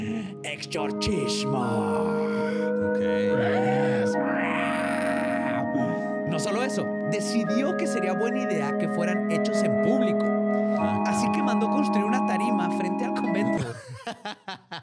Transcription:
0.00 0.74 C#1 medium
0.00 0.74 G#1 medium
0.00 0.74 C#2 medium
0.00 0.74 G#2 medium
0.00 0.74 C#3 medium
0.78 4.10 G#1 medium
0.78 4.10 G#2 medium
0.78 4.10 G#3 soft
0.78 4.10 D#4 soft
0.78 1.61 G#4 medium
1.63 2.45 A#4 medium
2.48 4.10 B4 loud
4.14 5.78 G1 medium
4.14 5.78 G2 medium
4.14 5.78 A#3 soft
4.14 5.78 C#4 medium
4.14 5.78 D#4 soft
4.14 7.44 D#5 loud
5.81 7.43 G#1 medium
5.81 7.43 G#2 medium
5.81 7.43 G#3 medium
5.81 7.43 B3 medium
5.81 7.43 G#4 medium
7.47 10.75 C#1 medium
7.47 10.75 C#2 medium
7.47 10.75 G#3 medium
7.47 10.74 B3 medium
7.47 10.74 G#4 medium
7.47 8.28 C#5 loud
8.31 9.12 D#5 loud
9.14 10.75 E5 loud
10.78 12.40 C1 medium
10.78 12.40 C2 medium
10.78 12.40 G#3 medium
10.78 12.40 D#4 medium
10.78 12.40 F#4 medium
10.78 13.23 G#5 loud
12.43 13.58 C#1 medium
12.43 13.58 C#2 medium
12.43 13.58 G#3 medium
12.43 13.58 C#4 medium
12.43 13.58 E4 medium
13.27 13.58 E5 loud

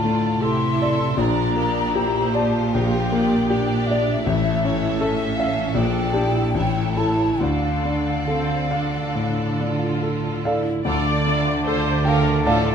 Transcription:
0.00 0.26 A2 soft
0.00 0.38 D3 soft
0.00 0.04 A3 soft
0.00 0.65 A3 soft
0.00 0.41 F4 soft
0.00 0.42 F4 soft
0.00 0.42 A4 soft
0.00 0.39 D5 soft
0.00 0.82 D5 soft
0.00 0.42 A5 medium
0.41 1.16 C3 soft
0.41 1.17 E4 soft
0.41 0.79 G4 soft
0.41 1.02 A4 soft
0.41 1.17 E5 soft
0.41 1.16 C6 medium
0.79 1.17 A4 soft
0.79 1.18 D5 soft
1.16 2.68 A#1 soft
1.16 4.25 A#2 medium
1.16 1.93 D4 soft
1.16 1.55 A#4 soft
1.16 1.93 D5 soft
1.16 2.33 A#5 medium
1.55 2.18 A#3 soft
1.55 1.93 G4 soft
1.92 2.32 E4 soft
1.92 2.72 G4 soft
1.92 2.57 G4 soft
1.92 2.73 C5 soft
2.33 3.49 F4 soft
2.33 2.96 D5 soft
2.33 2.73 A5 medium
2.71 4.22 A#1 soft
2.71 3.48 G4 soft
2.71 3.10 A#4 soft
2.71 3.88 G5 medium
3.12 3.73 A#3 soft
3.12 3.48 D5 medium
3.50 4.26 D4 soft
3.50 4.25 G4 soft
3.50 4.10 G4 soft
3.50 4.24 D5 soft
3.86 5.03 E5 medium
3.91 4.27 D5 soft
4.25 5.71 A1 medium
4.25 5.72 A2 medium
4.25 4.98 E4 soft
4.25 6.52 A4 soft
4.25 4.62 C#5 soft
4.63 5.23 C#4 soft
4.63 4.99 C#5 soft
5.00 5.36 C#4 soft
5.00 5.60 A4 soft
5.00 5.75 E5 medium
5.35 5.74 C#4 soft
5.35 5.74 F5 medium
5.40 5.76 E5 soft
5.74 6.53 A#1 soft
5.74 6.55 A#2 soft
5.74 6.15 D4 soft
5.74 6.55 D5 soft
5.74 6.95 G5 medium
6.13 6.51 D4 soft
6.13 6.53 E4 soft
6.13 6.51 G4 soft
6.54 7.38 A1 soft
6.54 7.40 A2 soft
6.54 7.38 E4 soft
6.54 7.39 A4 soft
6.54 6.94 C#5 soft
6.95 7.36 E4 soft
6.95 7.36 A4 soft
6.95 7.38 C#5 soft
6.95 7.40 A5 medium
7.39 9.12 D2 soft
7.39 10.62 D3 soft
7.39 8.20 D4 soft
7.39 10.62 A4 soft
7.39 10.66 D5 soft
7.39 10.02 F5 medium
7.85 8.55 D4 soft
8.27 8.69 C4 soft
8.27 8.98 A4 soft
8.71 9.59 D4 soft
8.71 9.42 F5 soft
9.15 9.85 A2 soft
9.59 10.29 D4 soft
9.59 10.45 F4 soft
10.03 10.45 A4 soft
10.45 10.87 E4 soft
10.45 11.66 A4 soft
10.45 12.02 D5 soft
10.45 12.02 F5 soft
10.85 12.40 D2 soft
10.85 12.74 D2 soft
10.85 12.74 D3 soft
10.85 12.02 D3 medium
10.85 12.74 A3 soft
10.85 12.74 D4 soft
10.85 11.04 F4 soft
10.85 11.05 A4 soft
10.85 11.62 D5 medium
10.85 12.74 D5 soft
10.85 11.05 F5 soft
10.85 12.74 A5 soft
11.05 11.26 D4 soft
11.05 11.25 F4 soft
11.05 11.27 D5 soft
11.26 11.90 D4 soft
11.26 11.44 F4 soft
11.26 11.46 A4 soft
11.26 11.47 F5 soft
11.45 11.66 D4 soft
11.45 11.63 F4 soft
11.45 11.67 D5 soft
11.65 11.84 F4 soft
11.65 11.84 A4 soft
11.65 12.30 A4 soft
11.65 12.06 C5 soft
11.69 11.86 F5 soft
11.86 12.06 D4 soft
11.86 12.05 F4 soft
11.86 12.07 D5 soft
12.05 12.24 F4 soft
12.05 12.26 A4 soft
12.05 12.44 A#4 soft
12.05 12.45 F5 soft
12.05 12.27 F5 soft
12.05 12.42 G5 soft
12.25 12.45 D4 soft
12.25 12.44 F4 soft
12.25 12.45 D5 soft
12.45 12.74 A2 soft
12.45 12.63 F4 soft
12.45 12.74 A4 soft
12.45 12.63 A4 soft
12.45 12.74 D5 soft
12.45 12.64 F5 soft
12.45 12.74 F5 soft
12.45 12.74 A5 medium
12.64 12.74 D4 soft
12.64 12.74 F4 soft
12.64 12.74 D5 soft

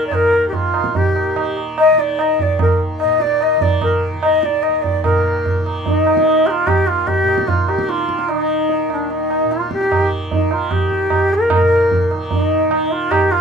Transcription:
0.00 0.24 D#2 medium
0.00 0.80 A#2 medium
0.00 1.36 D#3 medium
0.06 0.15 D5 medium
0.11 0.47 A#4 loud
0.11 tabla na medium
0.11 tabla ge medium
0.24 2.47 D#2 medium
0.33 tabla te medium
0.48 0.55 G4 medium
0.53 0.97 F4 medium
0.53 tabla tin medium
0.53 tabla ge medium
0.74 tabla na medium
0.80 3.03 A#2 medium
0.80 tabla ke medium
0.95 1.57 G4 medium
0.95 tabla tin medium
0.95 tabla ge medium
1.16 tabla na medium
1.36 1.92 D#3 medium
1.36 tabla na medium
1.57 tabla na medium
1.78 2.01 D#5 loud
1.78 tabla na medium
1.92 3.57 D#3 medium
1.98 2.22 D5 medium
1.98 tabla te medium
2.19 2.43 D#5 loud
2.19 tabla na medium
2.39 2.61 D5 medium
2.39 tabla tin medium
2.39 tabla ge medium
2.48 4.69 D#2 medium
2.59 2.80 A#4 medium
2.59 tabla na medium
2.59 tabla ge medium
2.99 3.22 D#5 medium
2.99 tabla na medium
3.03 5.05 A#2 medium
3.20 3.44 D5 medium
3.20 tabla te medium
3.41 3.63 D#5 loud
3.41 tabla na medium
3.57 4.13 D#3 medium
3.57 tabla tin medium
3.57 tabla ge medium
3.61 3.82 D5 medium
3.81 4.02 A#4 medium
3.81 tabla na medium
3.81 tabla ge medium
4.13 5.60 D#3 medium
4.22 4.41 D#5 medium
4.22 tabla na medium
4.41 4.64 D5 medium
4.41 4.46 D#5 medium
4.41 tabla te medium
4.62 4.83 D#5 medium
4.62 tabla na medium
4.69 6.69 D#2 medium
4.82 5.03 D5 medium
4.82 tabla tin medium
4.82 tabla ge medium
5.04 7.23 A#2 medium
5.04 5.61 A#4 medium
5.04 tabla na loud
5.04 tabla ge medium
5.46 tabla tin medium
5.46 tabla ge medium
5.60 6.14 D#3 medium
5.66 tabla na medium
5.84 6.47 D#4 medium
5.84 tabla tin medium
5.84 tabla ge medium
6.07 tabla na medium
6.14 7.78 D#3 medium
6.14 tabla ke medium
6.27 tabla na medium
6.46 6.51 G4 medium
6.46 tabla na medium
6.50 6.68 F4 loud
6.67 8.88 D#2 medium
6.67 6.88 G4 loud
6.67 tabla na medium
6.67 tabla ge medium
6.87 7.08 F4 medium
7.07 7.49 G4 loud
7.07 tabla tin medium
7.07 tabla ge medium
7.23 9.44 A#2 medium
7.28 tabla na medium
7.38 tabla ke medium
7.47 7.70 F4 medium
7.47 tabla tin medium
7.47 tabla ge medium
7.68 7.91 G4 medium
7.68 tabla na medium
7.78 8.34 D#3 medium
7.78 tabla ke medium
7.89 8.30 F4 medium
7.89 tabla te medium
7.98 tabla te medium
8.09 tabla ke medium
8.19 tabla te medium
8.29 8.89 D#4 medium
8.29 tabla na medium
8.34 9.97 D#3 medium
8.69 tabla tin medium
8.88 11.06 D#2 medium
8.88 9.12 D4 medium
8.88 tabla na medium
9.10 9.53 D#4 medium
9.10 tabla tin medium
9.30 tabla na medium
9.44 11.59 A#2 medium
9.51 9.71 F4 medium
9.51 tabla te medium
9.61 tabla te medium
9.71 10.09 G4 medium
9.71 tabla ke medium
9.81 tabla te medium
9.92 tabla na medium
9.92 tabla ge medium
9.97 10.52 D#3 medium
10.31 10.53 D#4 medium
10.31 tabla tin medium
10.31 tabla ge medium
10.51 12.14 D#3 medium
10.51 10.72 F4 medium
10.51 tabla na medium
10.71 11.35 G4 medium
10.71 tabla na medium
10.71 tabla ge medium
10.90 tabla ge medium
11.06 13.23 D#2 medium
11.06 tabla na medium
11.06 tabla ge medium
11.30 11.52 A#4 medium
11.30 tabla te medium
11.50 12.08 A#4 medium
11.50 tabla na loud
11.50 tabla ge loud
11.60 13.40 A#2 medium
11.91 tabla tin medium
11.91 tabla ge medium
12.11 12.70 D#3 medium
12.11 tabla na medium
12.31 12.93 D#4 medium
12.31 tabla tin medium
12.31 tabla ge medium
12.70 13.40 D#3 medium
12.70 tabla na medium
12.91 13.12 F4 medium
13.11 13.33 G4 loud
13.11 tabla na medium
13.11 tabla ge medium
13.23 13.40 D#2 medium
13.31 13.40 F4 loud
13.31 tabla te medium

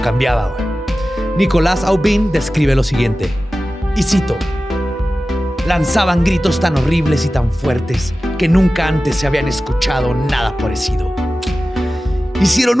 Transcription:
0.00 0.20 A1 loud
0.00 0.17 A3 medium
0.00 0.17 D4 medium
0.00 0.17 E4 medium
0.00 0.17 A4 medium
0.00 0.90 B4 loud
0.29 0.50 A1 loud
0.29 kick loud
0.59 0.79 A1 medium
0.59 0.76 A3 medium
0.59 0.76 D4 medium
0.59 0.76 E4 medium
0.59 0.76 C5 medium
0.88 1.08 A1 loud
0.88 1.48 C5 loud
0.88 kick loud
0.88 snare loud
1.17 1.38 F#1 loud
1.17 1.35 A3 medium
1.17 1.35 D4 medium
1.17 1.35 E4 medium
1.17 1.35 A4 medium
1.47 1.67 G1 loud
1.47 2.64 B4 loud
1.47 kick loud
1.76 1.97 G1 medium
1.76 1.94 G3 medium
1.76 1.94 B3 medium
1.76 1.94 D4 medium
1.76 1.94 G4 medium
2.05 2.26 G1 loud
2.05 kick loud
2.05 snare loud
2.35 2.56 G1 loud
2.35 2.53 G3 medium
2.35 2.53 B3 medium
2.35 2.53 D4 medium
2.35 2.53 E4 loud
2.64 2.85 G1 loud
2.64 kick loud
2.94 3.14 G1 medium
2.94 3.12 G3 medium
2.94 3.12 B3 medium
2.94 3.12 D4 medium
2.94 3.12 G4 loud
3.23 3.44 G1 loud
3.23 kick loud
3.23 snare loud
3.53 3.73 B1 medium
3.53 3.70 G3 medium
3.53 3.70 B3 medium
3.53 3.70 D4 medium
3.53 3.70 G4 loud
3.82 4.03 C2 loud
3.82 4.09 G4 medium
3.82 kick loud
4.11 4.32 C2 loud
4.11 4.29 G3 medium
4.11 4.29 C4 medium
4.11 4.29 E4 medium
4.11 4.29 G4 medium
4.11 4.72 G4 medium
4.41 4.61 C2 loud
4.41 kick loud
4.41 snare loud
4.70 4.91 C2 medium
4.70 4.88 G3 medium
4.70 4.88 C4 medium
4.70 4.88 E4 medium
4.70 4.88 G4 medium
4.70 5.58 B4 loud
4.99 5.20 C2 loud
4.99 kick loud
5.29 5.50 C2 loud
5.29 5.47 G3 medium
5.29 5.47 C4 medium
5.29 5.47 E4 medium
5.29 5.47 G4 medium
5.58 5.79 C2 medium
5.58 6.13 C5 loud
5.58 kick loud
5.58 snare loud
5.88 6.09 D2 medium
5.88 6.06 G3 medium
5.88 6.06 C4 medium
5.88 6.06 E4 medium
5.88 6.06 G4 medium
6.17 6.38 E2 loud
6.17 7.31 B4 loud
6.17 kick loud
6.47 6.67 E2 loud
6.47 6.65 G3 medium
6.47 6.65 B3 medium
6.47 6.65 E4 medium
6.47 6.65 G4 medium
6.76 6.97 E2 loud
6.76 kick loud
6.76 snare loud
7.05 7.26 E2 loud
7.05 7.23 G3 medium
7.05 7.23 B3 medium
7.05 7.23 E4 medium
7.05 7.23 G4 loud
7.35 7.55 E2 loud
7.35 kick loud
7.64 7.85 E2 loud
7.64 7.82 G3 medium
7.64 7.82 B3 medium
7.64 7.82 E4 medium
7.64 7.82 F#4 loud
7.94 8.14 E2 loud
7.94 kick loud
7.94 snare loud
8.23 8.44 G1 medium
8.23 8.41 G3 medium
8.23 8.41 B3 medium
8.23 8.41 E4 medium
8.23 8.41 G4 loud
8.53 8.73 A1 loud
8.53 8.80 A4 loud
8.53 kick loud
8.82 9.03 A1 loud
8.82 9.00 A3 medium
8.82 9.00 D4 medium
8.82 9.00 E4 medium
8.82 9.72 A4 loud
8.82 9.00 A4 medium
9.11 9.32 A1 loud
9.11 kick loud
9.11 snare loud
9.41 9.61 A1 medium
9.41 9.59 A3 medium
9.41 9.59 D4 medium
9.41 9.59 E4 medium
9.41 9.59 A4 medium
9.70 9.91 A1 loud
9.70 10.01 B4 loud
9.70 kick loud
10.00 10.20 A1 loud
10.00 10.17 A3 medium
10.00 10.18 D4 medium
10.00 10.17 E4 medium
10.00 10.17 G4 medium
10.00 10.31 A4 loud
10.29 10.50 A1 loud
10.29 10.60 G4 medium
10.29 kick loud
10.29 snare loud
10.58 10.79 C2 medium
10.58 10.76 A3 medium
10.58 10.76 D4 medium
10.58 10.76 E4 medium
10.58 12.64 F#4 medium
10.58 10.76 A4 medium
10.88 11.09 D2 loud
10.88 kick loud
11.17 11.38 D2 loud
11.17 11.35 B3 medium
11.17 11.35 D4 medium
11.17 11.35 F#4 medium
11.17 11.35 A4 medium
11.47 11.67 D2 loud
11.47 kick loud
11.47 snare loud
11.76 11.97 D2 loud
11.76 11.94 B3 medium
11.76 11.94 D4 medium
11.76 11.94 F#4 medium
11.76 11.94 A4 loud
12.05 12.26 D2 loud
12.05 kick loud
12.35 12.56 D2 loud
12.35 12.53 B3 medium
12.35 12.53 D4 medium
12.35 12.53 F#4 medium
12.35 12.53 A4 loud

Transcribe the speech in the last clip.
cambiaba. Nicolás Aubin describe lo siguiente, y cito, lanzaban gritos tan horribles y tan fuertes que nunca antes se habían escuchado nada parecido. Hicieron